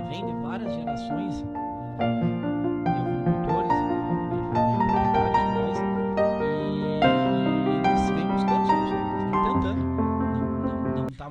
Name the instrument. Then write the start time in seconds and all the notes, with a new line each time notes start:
grand piano
Already playing: A#2 F3 F5 A#5
0.22 A#3
0.66 D5
0.87 F5
1.10 D4 F5
1.55 A5
1.99 A#2 D5 F5
2.21 F3
2.43 D4
2.64 F4
2.86 F3 G5
3.06 F4
3.26 F3
3.47 A#4 A5
3.69 D4 A#5
3.89 F4
4.10 F3
4.31 F4
4.52 A#2 A5
4.56 D#5
4.73 G3
4.80 A#5
4.89 A5
4.93 G4 G5
5.05 A5
5.13 A#4 G5
5.34 G3 A#5
5.55 A#4
5.76 G3
5.96 A#4
6.17 G4 D#5
6.40 A#4
6.60 G3
6.82 A#4
7.02 C3 C5 F5
7.25 G3
7.46 D#4
7.66 G4
7.84 G3 G5
8.08 G4
8.29 G3
8.48 G4 A5
8.69 D#4 A#5
8.91 G4
9.13 G3
9.33 G4 A5 C6
9.54 F2
9.76 C3
9.98 A3
10.20 C4
10.41 C3
10.64 C4
10.85 C3